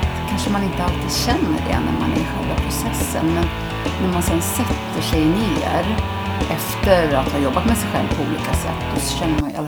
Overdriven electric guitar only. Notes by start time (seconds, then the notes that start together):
0.02 E2 B2
0.29 E2 B2
0.44 E2 C#3
0.72 E2 C#3
0.88 E2 D3
1.14 E2 D3
1.30 E2 C#3
1.57 E2 C#3
1.72 E2 B2
2.00 E2 B2
2.15 E2 C#3
2.42 E2 C#3
2.57 E2 D3
2.85 E2 D3
3.00 E2 C#3
3.28 E2 C#3
3.43 A2 E3
3.70 A2 E3
3.85 A2 F#3
4.12 A2 F#3
4.27 A2 G3
4.55 A2 G3
4.70 A2 F#3
4.98 A2 F#3
5.13 A2 E3
5.40 A2 E3
5.56 A2 F#3
5.83 A2 F#3
5.97 A2 G3
6.25 A2 G3
6.41 A2 F#3
6.68 A2 F#3
6.83 A#2 F3
7.11 A#2 F3
7.26 A#2 G3
7.53 A#2 G3
7.68 A#2 G#3
7.95 A#2 G#3
8.10 A#2 G3
8.38 A#2 G3
8.53 E2 B2
8.80 E2 B2
8.95 E2 C#3
9.22 E2 C#3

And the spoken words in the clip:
Så kanske man inte alltid känner det när man är i själva processen. Men när man sen sätter sig ner efter att ha jobbat med sig själv på olika sätt, då känner man, i alla